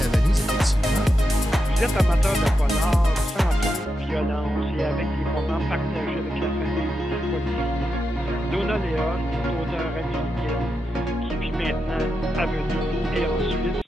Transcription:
Already playing: D#1 D#3 F#3 A#3 D#4 F#4 A#4 D#5
0.02 shaker
0.14 G#1 C3 G#3 C4 D#4 G#4 C5 D#5, kick, ride, shaker
0.26 shaker
0.37 open hi-hat, ride
0.49 G#1 G#3 C4 D#4 C5 D#5, shaker
0.60 kick, clap, ride, shaker
0.72 shaker
0.83 G#1 G#3 C4 D#4 C5 D#5, open hi-hat, ride
0.95 shaker
1.07 kick, ride, shaker
1.18 G#1 G#3 C4 D#4 C5 D#5, shaker
1.30 open hi-hat, ride
1.42 shaker
1.53 G#1 G#3 C4 D#4 C5 D#5, kick, clap, ride, shaker
1.65 shaker
1.76 open hi-hat, ride
1.88 shaker
2.00 G#1 G#3 C4 D#4 C5 D#5, kick, ride, shaker
2.12 shaker
2.23 open hi-hat, ride
2.35 G#1 G#3 C4 D#4 C5 D#5, shaker
2.46 kick, clap, ride, shaker
2.58 shaker
2.69 G#1 G#3 C4 D#4 C5 D#5, open hi-hat, ride
2.82 shaker
2.93 kick, ride, shaker
3.04 G#1 G#3 C4 D#4 C5 D#5, shaker
3.16 clap, open hi-hat, ride
3.28 shaker
3.39 kick, clap, ride, shaker
3.51 G#1 G#3 C4 D#4 C5 F5, shaker
3.63 G#2 G#3 C4 D#4 C5 F5, open hi-hat, ride
3.75 shaker
3.86 C#2 C#3 F3 G#3 D#4 F4 C#5 D#5
4.08 C#3 F3 G#3 D#4
4.21 G#3 D#4 F4 C#5 D#5
4.43 C#3 F3 G#3 D#4
4.56 G#3 D#4 F4 C#5 D#5
4.78 C#3 F3 G#3 D#4 C#5
4.90 G#3 D#4 F4 C#5 D#5
5.01 C#3 F3 G#3 D#4
5.25 C#3 F3 G#3 D#4 F4 C#5 D#5
5.37 A#4
5.49 F4
5.60 C#3 F3 G#3 D#4
5.72 G#3 D#4 F4 C#5 D#5
5.94 C#3 F3 G#3 D#4
6.07 G#3 D#4 F4 C#5 D#5
6.29 C#3 F3 G#3 D#4
6.42 G#3 D#4 F4 C#5 D#5
6.64 C#3 F3 G#3 D#4
6.77 G#3 D#4 F4 C#5 D#5
6.88 C#3 F3 G#3 D#4
7.00 F4
7.11 C#3 F3 G#3 D#4 F4 C#5 D#5
7.23 F4
7.46 C#3 F3 A#3 F4
7.58 A#1 A#2 C#3 A#3 C#4 F4 C#5 F5
7.81 C#3 F3 A#3 F4
7.93 A#3 C#4 F4 C#5 F5
8.15 C#3 F3 A#3 F4
8.28 A#3 C#4 F4 C#5 D#5
8.50 C#3 F3 A#3 F4
8.63 A#3 C#4 F4 C#5 F5
8.74 C#3 F3 A#3 F4
8.97 C#3 F3 A#3 C#4 F4 C#5 F5
9.32 C#3 F3 A#3 F4
9.44 A#3 C#4 F4 C#5 F5
9.67 C#3 F3 A#3 F4
9.79 A#3 C#4 F4 C#5 F5
10.01 C#3 F3 A#3 F4
10.14 A#3 C#4 F4 C#5 D#5
10.36 C#3 F3 A#3 F4
10.49 A#3 C#4 F4 C#5 F5
10.60 C#3 F3 A#3 F4
10.94 C#3 F3 A#3 C#4 F4 C#5 G#5
11.07 A#3 C#4 F4 C#5 G#5
11.30 D#1 D#3 F#3 A#3 D#4 F#4 A#4 D#5
11.53 D#3 F#3 A#3 F#4
11.65 F#3 A#3 D#4 A#4 D#5
11.88 D#3 F#3 A#3 F#4
12.00 F#3 A#3 D#4 A#4 C#5
12.22 D#3 F#3 A#3 F#4 C#5
12.35 F#3 A#3 D#4 A#4 C#5 D#5
12.46 D#3 F#3 A#3 F#4
12.69 D#3 F#3 A#3 D#4 F#4 A#4 D#5
12.81 A#4
12.93 F4
13.04 D#3 F#3 A#3 F#4
13.16 F#3 A#3 D#4 A#4 D#5
13.39 D#3 F#3 A#3 F#4 G#4
13.51 F#3 A#3 D#4 F4 A#4 D#5
13.62 F4
13.74 D#3 F#3 A#3 F#4 G#4

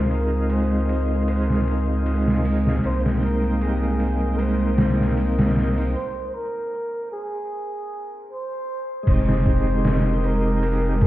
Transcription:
Already playing: C#2 G#3 C4 D#4 F4 A#4 F5 G#5 C6
0.11 A#4, ride
0.50 C5, ride
0.89 ride
1.28 C5, ride
1.50 snare
1.68 ride
2.06 ride
2.28 snare
2.45 open hi-hat
2.67 snare
2.79 A#3 C4
2.84 C2 G#3 D#4 C5 G5 C6 D#6, ride
3.06 snare
3.23 A#4, ride
3.44 ride
3.61 G#4, ride
3.69 G4
3.79 G#4
4.00 ride
4.39 C5, ride
4.78 snare, ride
5.00 snare
5.17 open hi-hat
5.38 snare, ride
5.57 snare
5.78 open hi-hat
5.95 C5
6.28 C5
6.34 A#4
7.12 G#4
8.32 C5
9.03 F1 G#3 C4 A#4
9.07 G#3 D#4 C5 F5 C6 D#6, kick, crash, ride
9.11 G4
9.29 snare
9.46 kick, ride
9.67 ride
9.85 snare, ride
10.24 A#4, ride
10.63 ride
11.01 G#4, kick, ride

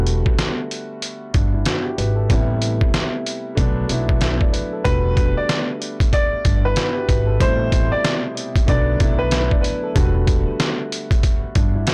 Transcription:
Already playing: E1 D3 G3 A3 B3 F#4
0.07 closed hi-hat
0.26 kick
0.39 snare, closed hi-hat
0.71 closed hi-hat
1.02 closed hi-hat
1.33 G1 D4, kick, closed hi-hat
1.54 E4
1.65 F#4, snare, closed hi-hat
1.85 G4
1.98 G#1 B4, closed hi-hat
2.16 A4
2.29 A1 C3 G3 A3 B3 E4, kick, closed hi-hat
2.62 closed hi-hat
2.81 kick
2.94 snare, closed hi-hat
3.26 closed hi-hat
3.55 B1 D3 F#3 A3 B3 D4, kick, closed hi-hat
3.88 B1 D3 F#3 A3 B3 E4, closed hi-hat
4.09 kick
4.21 E5, snare, closed hi-hat
4.41 D5, kick
4.53 B4, closed hi-hat
4.73 A4
4.84 E1 D3 G3 A3 B3 F#4 B4, kick, closed hi-hat
5.17 kick, closed hi-hat
5.37 D5
5.49 snare, closed hi-hat
5.82 closed hi-hat
6.00 kick, closed hi-hat
6.13 D5, kick, closed hi-hat
6.44 G1 D4, kick, closed hi-hat
6.64 E4 B4
6.76 F#4, snare, closed hi-hat
6.96 G4
7.09 G#1 B4, kick, closed hi-hat
7.26 A4
7.40 A1 B2 C3 G3 A3 E4 C5, kick, closed hi-hat
7.72 kick, closed hi-hat
7.92 D5
8.04 snare, closed hi-hat
8.37 closed hi-hat
8.56 kick, closed hi-hat
8.66 B1 D3 F#3 A3 B3 D4 D5, kick, closed hi-hat
8.99 B1 D3 F#3 A3 B3 E4, kick, closed hi-hat
9.19 B4
9.31 E5, snare, closed hi-hat
9.51 D5, kick
9.63 B4, closed hi-hat
9.83 A4
9.95 E1 D3 G3 A3 B3 F#4, kick, closed hi-hat
10.27 kick, closed hi-hat
10.60 snare, closed hi-hat
10.92 closed hi-hat
11.11 kick, closed hi-hat
11.23 kick, closed hi-hat
11.55 G1 D4, kick, closed hi-hat
11.75 E4
11.87 F#4, snare, closed hi-hat

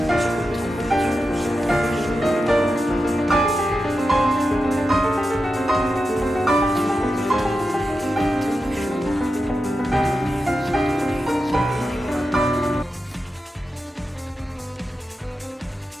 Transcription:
Already playing: G1 D#3 A#3 D4 D#4 G4 G#4 A#4 D#5 G5 G#5 A#5
0.09 A#1 F4 D5 F5
0.24 A#3
0.37 G#3
0.51 A#3
0.65 F3
0.78 A#3
0.90 D4 G4 G5
1.04 A#3
1.17 D4
1.30 F3
1.44 A#3
1.57 D4
1.69 D2 F4 D5 F5
1.83 A#3
1.97 G#3
2.10 A#3
2.22 F3 D#4 D#5
2.36 A#3
2.48 D4 A#4 D5
2.63 A#3
2.76 D4
2.90 F3
3.04 A#3
3.18 D4
3.30 F2 D5 G#5 D6
3.45 G#4
3.59 G4
3.72 G#4
3.84 D4
3.98 C4
4.09 D4 C5 G#5 C6
4.24 C4
4.37 D4
4.51 G#3
4.64 C4
4.77 D4
4.89 F#2 D#5 C6 D#6
5.04 A4
5.17 G4
5.30 A4
5.43 F#4
5.56 C4
5.68 F#4 D#5 C6 D#6
5.82 C4
5.96 F#4
6.09 A3
6.22 C4
6.35 F#4
6.47 G2 D5 B5 D6
6.62 G4
6.75 F4
6.89 G4
7.03 B3
7.18 G3
7.30 G#2 C5 G#5 C6
7.45 G4
7.60 F4
7.74 G4
7.88 D#4
8.03 C4
8.16 G2 G4 D#5 G5
8.32 C4
8.47 A#3
8.62 C4
8.77 G3
8.91 C4
9.06 G2
9.21 B3
9.35 G#3
9.50 B3
9.64 G3
9.79 B3
9.92 C2 G4 D#5 G5
10.20 G2
10.46 C4 F4 F5
10.73 G2 G4 D#5 G5
11.01 C4
11.26 G2 A#4 A#5
11.53 B1 B4 G5 B5
11.81 B2
12.08 D4
12.34 B2 D5 B5 D6
12.62 D4

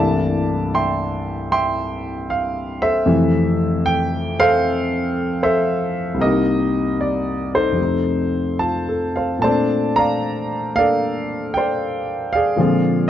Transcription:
Already playing: C2 G2 E3 A3 A#3 D4 D5 E5 A5
0.74 E5 G5 C6
1.52 E5 G5 C6
2.30 F5
2.82 A4 C5 E5
3.06 F2 C3 E3 A3
3.86 G5
4.40 A4 C5 F5
5.43 A4 C5 E5
6.14 C2 C3
6.20 A#3 G4 A#4 D#5
6.25 D#4
7.01 D5
7.54 D#4 A4 C5
7.72 F2 C3
7.79 A3 D#4
8.59 F4 A5
8.89 A4
9.16 C5 F5
9.39 A#2 A3 A5
9.44 C4 C5 D5
9.49 D4
9.96 D5 F5 A#5
10.75 A#3 D4 A4 D5 F5
11.54 C5 D5 G5
12.33 G#4 D5 F5
12.56 A#2 D3 F3 G#3 C4
12.61 F4

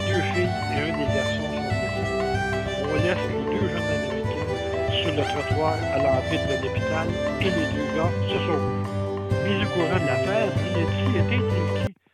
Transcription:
Already playing: G2 D5
0.00 G3 B3 D4 G4, bodhran
0.13 G5, bodhran
0.22 B3 D4 G4
0.31 E5, bodhran
0.44 D2 D3 A3 D4 F#4 F#5, bodhran
0.62 F#5, bodhran
0.69 D2 A2 D3 A3 D4 F#4
0.77 E5, bodhran
0.88 E5
0.94 bodhran
0.99 F#4 E5
1.03 D3 A3 D4
1.07 D5, bodhran
1.25 D3 A3 D4 F#4, bodhran
1.39 D5, bodhran
1.48 D3 A3 D4 F#4
1.57 F#5, bodhran
1.70 C2 E3 G3 C4 G4 E5, bodhran
1.89 F#5, bodhran
1.95 C3 E3 G3 C4 G4
2.02 E5, bodhran
2.20 F#5, bodhran
2.28 G3 C4 G4
2.34 G5, bodhran
2.47 F#5
2.52 E3 G3 C4 G4 E5, bodhran
2.66 D5, bodhran
2.73 G3 C4 G4
2.83 C5, bodhran
2.96 D2 D3 A3 D4 F#4 D5, bodhran
3.16 B4, bodhran
3.22 D2 A2 D3 A3 D4 F#4
3.30 A4, bodhran
3.47 C5, bodhran
3.53 D3 A3 D4 F#4
3.61 D5, bodhran
3.77 D3 A3 D4 F#4, bodhran
3.92 bodhran
4.00 D3 A3 D4 F#4
4.07 A4 B4, bodhran
4.11 A4
4.24 E2 E3 G3 B3 G4 B4, bodhran
4.36 B4
4.42 bodhran
4.46 G3 B3 G4 B4
4.51 E3 D5
4.55 D5, bodhran
4.73 E5, bodhran
4.80 G3 B3 G4
4.87 D5, bodhran
5.05 E3 G3 B3 G4, bodhran
5.18 G5, bodhran
5.27 G3 B3 G4
5.36 E5, bodhran
5.50 E2 E3 A3 C4 E4 F#5, bodhran
5.68 bodhran
5.74 E3 A3 C4 E4
5.81 E5, bodhran
6.00 bodhran
6.05 A3 C4 E4
6.13 D5, bodhran
6.31 E3 A3 C4 E4, bodhran
6.45 D5, bodhran
6.53 A3 C4 E4
6.63 B4, bodhran
6.76 D2 D3 G3 C4 D4 C5, bodhran
6.94 bodhran
7.01 D2 A2 D3 G3 C4 D4
7.09 D5, bodhran
7.27 E5, bodhran
7.32 D3 G3 C4 D4
7.40 D2 A2 D3 A3 C4 F#4 D5, bodhran
7.57 D3 A3 C4 F#4, bodhran
7.67 D5
7.71 C5, bodhran
7.76 F#4 C5
7.82 D3 A3 C4
7.89 bodhran
8.03 G2 G3 B3 D4 G4 B4, bodhran
8.07 B4
8.29 G3 B3 D4 G4
8.36 bodhran
8.54 bodhran
8.59 B3 D4 G4
8.68 bodhran
8.84 G3 B3 D4 G4, bodhran
9.00 bodhran
9.06 B3 D4 G4
9.17 bodhran
9.30 C3 E3 G3 D4 G4 C5, bodhran
9.49 bodhran
9.55 G3 D4 G4
9.62 D5, bodhran
9.78 E3 G3 D4 E5, bodhran
9.82 G4
9.88 G3 D4
9.94 E5, bodhran
10.11 bodhran
10.24 E3 G3 D4 G4 D5, bodhran
10.42 E3 G3 D4 G4 C5, bodhran
10.56 G2 G3 B3 D4 G4 D5, bodhran
10.74 B4, bodhran
10.81 B3 D4 G4
10.88 D5, bodhran
11.05 G3 B3 D4 G4, bodhran
11.13 B3 D4 G4
11.20 B4, bodhran
11.37 A4, bodhran
11.49 G3 B3 D4 B4, bodhran
11.53 G4
11.68 G3 B3 D4 G4, bodhran
11.76 D5
11.80 F3 A3 C4 C5, bodhran

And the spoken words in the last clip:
deux filles et un des garçons sont blessés on laisse les deux jeunes américaines sur le trottoir à l'entrée de l'hôpital et les deux gars se sauvent. Mis au courant de l'affaire, Brunetti est intrigué